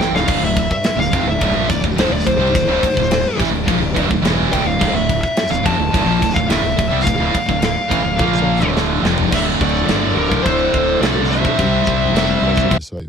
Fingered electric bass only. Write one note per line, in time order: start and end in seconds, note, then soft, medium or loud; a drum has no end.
0.00 0.12 A1 medium
0.13 0.27 D1 medium
0.28 0.41 D1 medium
0.41 0.68 D1 medium
0.97 1.11 D1 medium
1.13 1.23 F1 loud
1.24 1.39 D1 medium
1.42 1.52 D1 loud
1.53 1.67 A#1 medium
1.69 1.83 D1 medium
1.83 1.96 D1 medium
1.97 2.10 D1 medium
2.10 2.24 D1 medium
2.27 2.37 D1 medium
2.38 2.52 C2 loud
2.55 2.66 D1 medium
2.67 2.81 D1 medium
2.83 muted fingered electric bass stroke soft
2.97 3.24 D1 medium
3.40 3.50 A1 medium
3.51 3.65 D1 medium
3.68 3.80 A#1 medium
3.80 3.94 D1 medium
3.97 4.10 D1 loud
4.11 4.21 D1 medium
4.21 4.49 E1 medium
4.53 4.64 D1 loud
4.65 4.79 D1 medium
4.81 4.92 D1 medium
4.92 5.20 D1 medium
5.51 5.65 D1 medium
5.65 5.78 F1 medium
5.78 5.92 D1 medium
5.94 6.05 D1 medium
6.06 6.20 A#1 loud
6.22 6.35 D1 medium
6.36 6.48 D1 medium
6.49 6.63 D1 medium
6.64 6.77 D1 medium
6.79 6.92 D1 medium
6.92 7.05 C2 loud
7.07 7.18 D1 medium
7.19 7.33 D1 medium
7.35 muted fingered electric bass stroke soft
7.49 7.75 D1 medium
7.91 8.03 A1 medium
8.03 8.17 D1 medium
8.20 8.59 A#1 medium
8.61 9.00 D1 medium
9.03 9.30 F1 loud
9.33 9.54 D1 medium
9.60 9.82 D1 medium
9.89 10.10 G1 medium
10.17 10.39 D1 medium
10.46 10.67 D1 medium
10.74 10.95 D1 loud
11.00 11.44 C2 medium
11.59 11.80 C2 medium
11.87 12.09 C2 loud
12.13 12.35 F1 loud
12.42 12.64 C2 loud
12.71 12.78 C2 medium